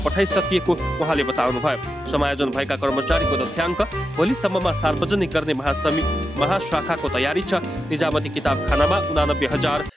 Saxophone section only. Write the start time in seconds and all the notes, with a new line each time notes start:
0.10 D#5
0.31 D5
0.79 C5
1.01 A#4
1.14 G4
1.37 A#4
1.49 G#4
1.72 G4
1.85 F4
2.90 D#5
3.12 D5
3.58 C5
3.81 A#4
3.93 G4
4.15 G#4
4.28 A#4
4.51 C5
4.62 D5
5.67 D#5
5.90 D5
6.38 C5
6.59 A#4
6.73 G4
6.95 A#4
7.07 G#4
7.30 G4
7.46 F4
8.49 D#5
8.72 D5
9.20 C5
9.42 A#4
9.56 G#4
9.77 G4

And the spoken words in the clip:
पठाइसकिएको उहाँले बताउनुभयो। समायोजन भएका कर्मचारीको तथ्याङ्क भोलिसम्ममा सार्वजनिक गर्ने महासमि महाशाखाको तयारी छ। निजामती किताबखानामा उनानब्बे हजार